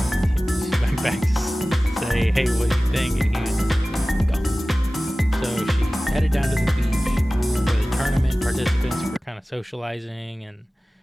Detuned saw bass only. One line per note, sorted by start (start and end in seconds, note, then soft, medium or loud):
0.12 0.43 F#1 medium
0.48 0.58 B1 loud
2.10 2.28 F#1 medium
2.35 3.04 B1 loud
3.10 3.18 F#1 loud
3.21 4.03 A1 loud
4.09 4.40 E1 medium
4.45 4.55 A1 loud
6.07 6.25 E1 medium
6.32 7.01 A1 loud
7.06 7.15 E1 loud
7.17 8.00 B1 loud
8.05 8.37 F#1 medium
8.41 8.51 B1 loud